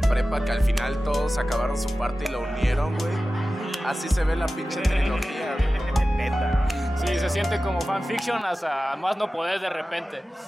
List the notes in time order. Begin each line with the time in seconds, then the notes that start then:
0.01 F#1 E3 F#3 G#3 A3 F#4 G#4 E5, kick, closed hi-hat
0.05 E4 G#4
0.10 A3
0.40 D5
0.60 F#1, kick
0.77 C#5, finger snap, closed hi-hat
1.14 B4, closed hi-hat
1.51 C#5, closed hi-hat
1.88 closed hi-hat
2.25 D#5, finger snap, closed hi-hat
2.60 G#2 D#3 F#3 C4, kick
2.64 D#4 G#4
3.00 closed hi-hat
3.74 finger snap, closed hi-hat
4.11 G#1, kick, closed hi-hat
4.48 closed hi-hat
4.85 G#1 F#3 D#4, kick, closed hi-hat
5.05 G#3 F4
5.22 A#3 F#4, finger snap, closed hi-hat
5.42 C4 G#4
5.59 G#1 A#4, kick
5.79 D#4 C5
5.94 C#2 C#3 F3 B3 G#5, kick, closed hi-hat
5.98 C#4 G#4
6.33 F#5
6.53 C#2, kick
6.70 F5, finger snap, closed hi-hat
7.00 F5
7.07 D5, closed hi-hat
7.27 F2
7.44 F5, closed hi-hat
7.54 C#2
7.81 closed hi-hat
8.18 G#5, finger snap, closed hi-hat